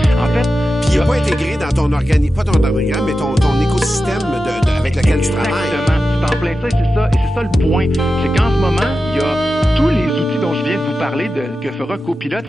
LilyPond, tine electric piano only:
\new Staff \with { instrumentName = "Tine electric piano" } { \time 6/8 \key bes \major \tempo 4. = 48 << { r2. | r2. | r2 f''8 a''8 | r2. |
r2. | } \\ { <bes, bes d' a' c''>2. | <aes ees' g' bes' b' c''>2. | <g d' f' a' bes'>2. | <f c' ees' g' a'>2. |
<bes, bes c' d' a'>2. | } >> }